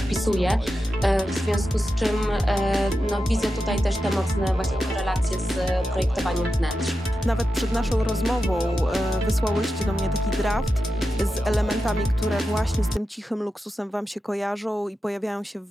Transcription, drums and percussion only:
0.16 kick, closed hi-hat
0.33 closed hi-hat
0.50 kick, closed hi-hat
0.67 snare, closed hi-hat
0.76 cross-stick
0.85 open hi-hat
1.02 kick, closed hi-hat
1.19 cross-stick, closed hi-hat
1.28 snare
1.36 snare, closed hi-hat
1.54 kick, closed hi-hat
1.71 kick, closed hi-hat
1.88 kick, closed hi-hat
2.05 snare, closed hi-hat
2.23 open hi-hat
2.40 kick, closed hi-hat
2.48 cross-stick
2.57 cross-stick, closed hi-hat
2.74 snare, closed hi-hat
2.92 kick, closed hi-hat
3.09 closed hi-hat
3.26 kick, closed hi-hat
3.43 snare, closed hi-hat
3.52 cross-stick
3.61 open hi-hat
3.78 kick, closed hi-hat
3.95 cross-stick, closed hi-hat
4.04 snare
4.12 snare, closed hi-hat
4.30 kick, closed hi-hat
4.47 kick, closed hi-hat
4.64 kick, closed hi-hat
4.81 snare, closed hi-hat
4.98 open hi-hat
5.16 kick, closed hi-hat
5.24 cross-stick
5.33 cross-stick, closed hi-hat
5.50 snare, closed hi-hat
5.67 kick, closed hi-hat
5.85 closed hi-hat
6.02 kick, closed hi-hat
6.19 snare, closed hi-hat
6.28 cross-stick
6.36 open hi-hat
6.54 kick, closed hi-hat
6.71 cross-stick, closed hi-hat
6.79 snare
6.88 snare, closed hi-hat
7.05 kick, closed hi-hat
7.22 kick, closed hi-hat
7.40 kick, closed hi-hat
7.57 snare, closed hi-hat
7.74 open hi-hat
7.92 kick, closed hi-hat
8.00 cross-stick
8.09 cross-stick, closed hi-hat
8.26 snare, closed hi-hat
8.43 kick, closed hi-hat
8.60 closed hi-hat
8.78 kick, closed hi-hat
8.95 snare, closed hi-hat
9.04 cross-stick
9.12 open hi-hat
9.30 kick, closed hi-hat
9.38 cross-stick
9.47 cross-stick, closed hi-hat
9.55 snare
9.64 snare, closed hi-hat
9.81 kick, closed hi-hat
9.99 closed hi-hat
10.16 closed hi-hat
10.33 snare, closed hi-hat
10.50 open hi-hat
10.68 kick, closed hi-hat
10.76 cross-stick
10.85 cross-stick, closed hi-hat, shaker
11.02 snare, closed hi-hat
11.11 shaker
11.19 kick, closed hi-hat, shaker
11.37 closed hi-hat
11.45 shaker
11.54 kick, closed hi-hat, shaker
11.71 snare, closed hi-hat
11.79 cross-stick, shaker
11.88 open hi-hat, shaker
12.05 kick, closed hi-hat
12.23 cross-stick, closed hi-hat, shaker
12.31 snare
12.40 snare, closed hi-hat
12.48 shaker
12.57 kick, closed hi-hat, shaker
12.74 kick, closed hi-hat
12.83 shaker
12.92 kick, closed hi-hat, shaker

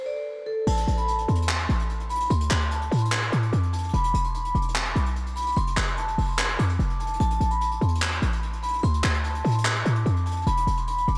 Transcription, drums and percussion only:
0.67 crash
0.77 closed hi-hat
0.88 closed hi-hat
0.98 closed hi-hat
1.08 closed hi-hat
1.18 closed hi-hat
1.28 closed hi-hat
1.35 closed hi-hat
1.42 closed hi-hat
1.49 clap
1.59 closed hi-hat
1.69 closed hi-hat
1.79 closed hi-hat
1.89 closed hi-hat
2.00 closed hi-hat
2.10 closed hi-hat
2.15 closed hi-hat
2.20 closed hi-hat
2.25 closed hi-hat
2.30 closed hi-hat
2.40 closed hi-hat
2.51 clap, closed hi-hat
2.61 closed hi-hat
2.71 closed hi-hat
2.81 closed hi-hat
2.92 closed hi-hat, open hi-hat
2.98 closed hi-hat
3.05 closed hi-hat
3.12 clap, closed hi-hat
3.22 closed hi-hat
3.32 closed hi-hat
3.43 closed hi-hat
3.53 closed hi-hat
3.63 closed hi-hat
3.73 closed hi-hat
3.78 closed hi-hat
3.83 closed hi-hat
3.89 closed hi-hat
3.94 closed hi-hat
4.04 closed hi-hat
4.14 closed hi-hat
4.24 closed hi-hat
4.34 closed hi-hat
4.45 closed hi-hat
4.55 closed hi-hat
4.62 closed hi-hat
4.68 closed hi-hat
4.75 clap, closed hi-hat
4.85 closed hi-hat
4.96 closed hi-hat
5.06 closed hi-hat
5.16 closed hi-hat
5.26 closed hi-hat
5.36 closed hi-hat
5.42 closed hi-hat
5.47 closed hi-hat
5.52 closed hi-hat
5.57 closed hi-hat
5.67 closed hi-hat
5.77 clap, closed hi-hat
5.87 closed hi-hat
5.98 closed hi-hat
6.08 closed hi-hat
6.18 open hi-hat
6.39 clap, closed hi-hat
6.49 closed hi-hat
6.59 closed hi-hat
6.69 closed hi-hat
6.79 closed hi-hat
6.90 closed hi-hat
7.00 closed hi-hat
7.07 closed hi-hat
7.13 closed hi-hat
7.20 closed hi-hat
7.30 closed hi-hat
7.41 closed hi-hat
7.51 closed hi-hat
7.61 closed hi-hat
7.71 closed hi-hat
7.81 closed hi-hat
7.88 closed hi-hat
7.95 closed hi-hat
8.02 clap, closed hi-hat
8.12 closed hi-hat
8.22 closed hi-hat
8.33 closed hi-hat
8.43 closed hi-hat
8.53 closed hi-hat
8.63 closed hi-hat
8.68 closed hi-hat
8.73 closed hi-hat
8.78 closed hi-hat
8.84 closed hi-hat
8.94 closed hi-hat
9.04 clap, closed hi-hat
9.14 closed hi-hat
9.24 closed hi-hat
9.35 closed hi-hat
9.45 closed hi-hat, open hi-hat
9.51 closed hi-hat
9.58 closed hi-hat
9.65 clap
9.75 closed hi-hat
9.85 closed hi-hat
9.96 closed hi-hat
10.06 closed hi-hat
10.16 closed hi-hat
10.26 closed hi-hat
10.31 closed hi-hat
10.37 closed hi-hat
10.42 closed hi-hat
10.47 closed hi-hat
10.57 closed hi-hat
10.67 closed hi-hat
10.77 closed hi-hat
10.87 closed hi-hat
10.98 closed hi-hat
11.08 closed hi-hat

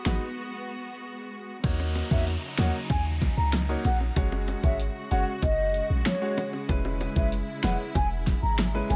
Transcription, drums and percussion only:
0.05 finger snap, snare, closed hi-hat, low bongo
1.64 kick, closed hi-hat, crash, high bongo
1.80 high bongo
1.95 closed hi-hat, high bongo
2.11 kick
2.27 closed hi-hat
2.58 finger snap, snare, closed hi-hat
2.90 kick, closed hi-hat, high bongo
3.21 kick, snare, closed hi-hat
3.52 finger snap, cross-stick, snare, closed hi-hat
3.85 closed hi-hat, low bongo
4.01 high bongo
4.16 kick, closed hi-hat, high bongo
4.32 high bongo
4.48 closed hi-hat, high bongo
4.64 kick
4.79 closed hi-hat
5.11 closed hi-hat
5.42 kick, closed hi-hat, high bongo
5.74 closed hi-hat
6.05 finger snap, cross-stick, snare, closed hi-hat
6.37 closed hi-hat, low bongo
6.53 high bongo
6.69 kick, closed hi-hat, high bongo
6.85 high bongo
7.01 closed hi-hat, high bongo
7.16 kick
7.32 closed hi-hat
7.63 finger snap, snare, closed hi-hat
7.95 kick, closed hi-hat, high bongo
8.27 kick, snare, closed hi-hat
8.58 finger snap, cross-stick, snare, closed hi-hat
8.90 closed hi-hat, low bongo

